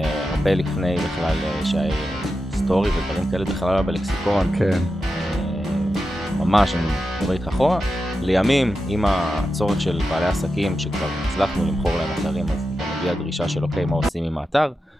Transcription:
0.03 D2 D3 F#3 A3, kick, open hi-hat
0.35 D2 D3 F#3, kick, open hi-hat
0.66 D3 F#3, open hi-hat
0.97 D2 D3 F#3 A3, snare, open hi-hat
1.29 C2 C3 G3 C4, kick, snare, open hi-hat
1.60 C2 C3 G3, open hi-hat
1.90 C2 C3 G3 C4, kick, open hi-hat
2.22 C2 C3 G3, snare, open hi-hat
2.53 C2 C3 G3, kick, open hi-hat
2.83 C2 C3 G3 C4, kick, open hi-hat
3.14 C3 G3, open hi-hat
3.46 C2 C3 G3, snare, open hi-hat
3.78 C2 C3 G3, kick
3.95 snare
4.08 E1 E3 G3 B3, kick, open hi-hat
4.41 E1 E3 G3, kick, open hi-hat
4.72 E1 E3 G3, snare, open hi-hat
5.03 E1 E3 G3 B3, kick, open hi-hat
5.20 snare
5.33 E1 E3 G3, kick, open hi-hat
5.64 E3 G3, open hi-hat
5.94 E1 E3 G3 B3, snare, open hi-hat
6.27 A1 E3 G3, open hi-hat
6.57 B1 B2 F#3 B3, kick, open hi-hat
6.88 B1 B2 F#3 B3, kick, open hi-hat
7.19 B1 B2 F#3, snare, open hi-hat
7.51 B1 B2 F#3, kick, open hi-hat
7.69 snare
7.81 B1 B2 F#3 B3, kick, open hi-hat
8.12 B2 F#3, open hi-hat
8.44 B1 B2 F#3, snare, open hi-hat
8.75 C#2 B2 F#3, open hi-hat
9.05 D2 D3 F#3 A3, kick, open hi-hat
9.37 D2 D3 F#3, kick, open hi-hat
9.68 D2 D3 F#3, snare, open hi-hat
9.99 D2 D3 F#3 A3, kick, open hi-hat
10.31 D2 D3 F#3, kick, open hi-hat
10.63 D3 F#3, open hi-hat
10.92 D2 D3 F#3 A3, snare, open hi-hat
11.24 C2 C3 G3 C4, kick, open hi-hat
11.54 C2 C3 G3, open hi-hat
11.85 C2 C3 G3 C4, kick, open hi-hat
12.16 C2 C3 G3, snare, open hi-hat
12.48 C2 C3 G3, kick, open hi-hat
12.79 D3 F#3 A3
13.12 D3 F#3
13.42 D3 F#3, snare
13.72 D3 F#3, mid tom
13.89 floor tom
14.02 E1 E2 B2 E3 G3 B3 E4 G4 E5, kick, crash

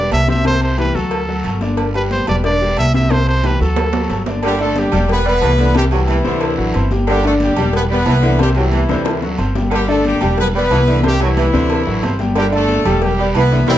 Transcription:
Already playing: G3 G4 B4
0.11 C2 E5, cowbell, high conga, low timbale, low agogo, short guiro
0.28 C3 C4 C5 E5, cowbell, high conga, short guiro
0.45 C3 C4 C5, cowbell, high conga, low agogo, long guiro
0.61 C5, low agogo
0.78 E3 E4 G4 B4, cowbell, high conga, low agogo, short guiro
0.95 D2 F#3 F#4 A4, high conga, short guiro
1.11 cowbell, high conga, low agogo, long guiro
1.28 F#3 F#4 A4, high conga
1.44 G1, cowbell, high conga, low agogo, short guiro
1.61 D3 D4 D5, cowbell, high conga, short guiro
1.77 cowbell, high conga, low agogo, long guiro
1.94 G3 G4 B4, high conga, low agogo
2.11 C5, cowbell, high conga, short guiro
2.27 E1 G3 G4 B4 D5, cowbell, high conga, low conga, low agogo, short guiro
2.44 D3 D4 D5, cowbell, high conga, low agogo, long guiro
2.61 G3 G4 B4, high conga
2.77 C2 E5, cowbell, high conga, low agogo, short guiro
2.94 C3 C4 C5 E5, cowbell, high conga, short guiro
3.10 C3 C4 C5, cowbell, high conga, low agogo, long guiro
3.27 C5, high conga, low agogo
3.43 E3 E4 G4 B4, cowbell, high conga, high timbale, low agogo, short guiro
3.60 D2 F#3 F#4 A4, high conga, short guiro
3.76 cowbell, high conga, low timbale, low agogo, long guiro
3.93 F#3 F#4 A4, low timbale
4.09 G1, cowbell, high conga, low timbale, low agogo, short guiro
4.26 D3 D4 D5, cowbell, high conga, low timbale, short guiro
4.43 D3 G3 G4, cowbell, low agogo, long guiro
4.59 D3 A3 D4 A4 D5, low agogo
4.76 G3 G4, cowbell, high conga, short guiro
4.92 E1 G3 G4 G5, cowbell, high conga, low conga, low agogo, short guiro
5.09 B3 B4, cowbell, high conga, low agogo, long guiro
5.25 G3 B3 B4 B5, high conga
5.42 C2 E3, cowbell, high conga, low timbale, low agogo, short guiro
5.58 D3 E3 E4 E5, cowbell, high conga, short guiro
5.75 C3 G3 C4 G4 C5, cowbell, high conga, low agogo, long guiro
5.91 E3 F#3 G3 E4 G4 G5, high conga, low agogo
6.08 E3, cowbell, high conga, low agogo, short guiro
6.24 D2 C3 D3 C4 C5, high conga, short guiro
6.40 cowbell, high conga, low agogo, long guiro
6.57 A1 F#3 F#4 F#5, high conga
6.74 G1 C4 C5 C6, cowbell, high conga, low agogo, short guiro
6.91 G3 G4 G5, cowbell, high conga, short guiro
7.07 D3 G3 G4, cowbell, high conga, low agogo, long guiro
7.24 D3 A3 D4 A4 D5, low agogo
7.40 G3 G4, cowbell, high conga, short guiro
7.56 E1 G3 G4 G5, cowbell, high conga, low conga, low agogo, short guiro
7.73 B3 B4, cowbell, high conga, low agogo, long guiro
7.90 G3 B3 B4 B5, high conga
8.06 C2 E3, cowbell, high conga, low timbale, low agogo, short guiro
8.22 D3 E3 E4 E5, cowbell, high conga, short guiro
8.39 C3 G3 C4 G4 C5, cowbell, low agogo, long guiro
8.55 E3 F#3 G3 E4 G4 G5, high conga, low agogo
8.72 E3, cowbell, high conga, low agogo, short guiro
8.89 C3 D3 C4 C5, high bongo, short guiro
9.05 cowbell, high bongo, high conga, low agogo, long guiro
9.22 F#3 F#4 F#5, low bongo, high conga
9.38 G1 C4 C5 C6, cowbell, high conga, low agogo, short guiro
9.55 G3 G4 G5, cowbell, low bongo, high conga, short guiro
9.71 D3 G3 G4, cowbell, high conga, low agogo, long guiro
9.88 D3 A3 D4 A4 D5, high conga, low agogo
10.04 G3 G4, cowbell, high conga, short guiro
10.21 E1 G3 G4 G5, cowbell, high conga, low conga, low agogo, short guiro
10.38 B3 B4, cowbell, high conga, low conga, low agogo, long guiro
10.55 G3 B3 B4 B5, high conga
10.71 C2 E3, cowbell, high conga, low timbale, low agogo, short guiro
10.87 D3 E3 E4 E5, cowbell, high conga, short guiro
11.03 C3 G3 C4 G4 C5, cowbell, high conga, low agogo, long guiro
11.20 E3 F#3 G3 E4 G4 G5, low agogo
11.37 E3, cowbell, high conga, low agogo, short guiro
11.53 D2 C3 D3 C4 C5, short guiro
11.70 cowbell, high conga, low agogo, long guiro
11.86 A1 F#3 F#4 F#5, high conga
12.03 G1 C4 C5 C6, cowbell, high conga, low timbale, low agogo, short guiro
12.19 G3 G4 G5, cowbell, high conga, short guiro
12.35 D3 G3 G4, cowbell, high conga, low agogo, long guiro
12.52 D3 A3 D4 A4 D5, low agogo
12.68 cowbell, high conga, short guiro
12.85 E1 G3 G4 G5, cowbell, high conga, low conga, low agogo, short guiro
13.02 G3 G4, cowbell, high conga, low conga, low agogo, long guiro
13.18 G3 B3 B4 B5, high conga
13.35 C2 E3 B3 B4, cowbell, high conga, low agogo, short guiro
13.50 D3 E3 E4 E5, cowbell, high conga, short guiro
13.67 C2 C3 E3 G3 C4 E4 G4 C5, cowbell, high conga, high timbale, long guiro

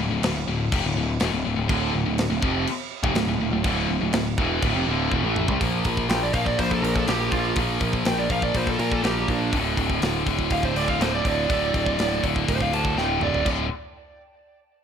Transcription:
0.10 D1 D2 A2
0.22 D1 D2 A2, snare, crash
0.47 D1 D2 A2
0.72 F1 F2 C3, kick, crash
0.84 D1 D2 A2
0.96 D1 D2 A2
1.20 E1 E2 B2, snare, crash
1.32 D1 D2 A2
1.45 D1 D2 A2
1.56 D1 D2 A2
1.68 D1 D2 A2 D3, kick, crash
1.93 D1 D2 A2
2.06 D1 D2 A2
2.18 snare, crash
2.30 D1 D2 A2
2.41 F1 F2 C3 F3, kick
2.67 crash
3.03 F1 F2 C3, kick
3.15 D1 D2 A2, snare, crash
3.27 D1 D2 A2
3.39 D1 D2 A2
3.51 D1 D2 A2
3.64 D1 D2 A2 D3, kick, crash
3.88 D1 D2 A2
4.01 D1 D2 A2
4.13 D1 D2 A2, snare, crash
4.38 E1 E2 B2 E3, kick
4.62 D1 D2 A2, kick, crash
4.75 F1 F2 C3
4.87 D1 D2 A2 D3
5.12 E1 E2 B2, kick
5.23 A1 A2 E3 A3
5.36 mid tom
5.48 C2 C3 G3, kick
5.61 A#1 A#2 F3 A#3, kick, open hi-hat
5.85 A#1, kick, open hi-hat
5.97 kick
6.09 A#1 G5, snare, open hi-hat
6.23 D5
6.33 A#1 A#2 F3 A#3 F5, kick, open hi-hat
6.46 D5, kick
6.59 A#1 C5, kick, open hi-hat
6.71 A4, kick
6.82 A#1 A#2 F3 A#3 A#4, open hi-hat
6.96 A4, kick
7.07 A#1 A#2 F3 A#3 G4, snare, open hi-hat
7.31 A#1 F4, kick, open hi-hat
7.56 A#1 A#2 F3 A#3, kick, open hi-hat
7.81 A#1, kick, open hi-hat
7.93 kick
8.05 A#1 G5, snare, open hi-hat
8.19 D5
8.29 A#1 A#2 F3 A#3 F5, kick, open hi-hat
8.42 D5, kick
8.54 A#1 C5, kick, open hi-hat
8.67 A4, kick
8.78 A#2 F3 A#3 A#4, open hi-hat
8.92 A4, kick
9.03 A#1 A#2 F3 A#3 G4, snare, open hi-hat
9.28 A#1 D4, kick, open hi-hat
9.53 D1 D2 A2 D3, kick, open hi-hat
9.77 D1, kick, open hi-hat
9.90 kick
10.02 D1, snare, open hi-hat
10.26 D1 D2 A2 D3, kick, open hi-hat
10.39 kick
10.50 D1 F5, kick, open hi-hat
10.63 C5, kick
10.75 D1 D2 A2 D3 D5, open hi-hat
10.88 F5, kick
10.99 D1 D2 A2 D3 C5, snare, open hi-hat
11.14 D5
11.25 D1 D5, kick, open hi-hat
11.48 D1 D2 A2 D3, kick, open hi-hat
11.74 D1, kick, open hi-hat
11.86 kick
11.98 D1, snare, open hi-hat
12.22 D1 D2 A2 D3, kick, open hi-hat
12.36 kick
12.48 D1 C5, kick, open hi-hat
12.61 F5, kick
12.71 D2 A2 D3 A5, open hi-hat
12.85 kick
12.95 D1 D2 A2 D3 G5, snare
13.20 D1 D5, mid tom
13.34 floor tom
13.44 D1 D2 A2 D3, kick, crash

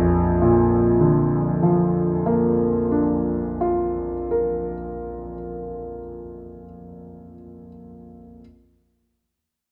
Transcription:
Already playing: A#1 F2 A#6
0.42 A#2
1.00 D3
1.63 F3
2.26 A#3
2.91 D4
3.61 F4
4.31 A#4

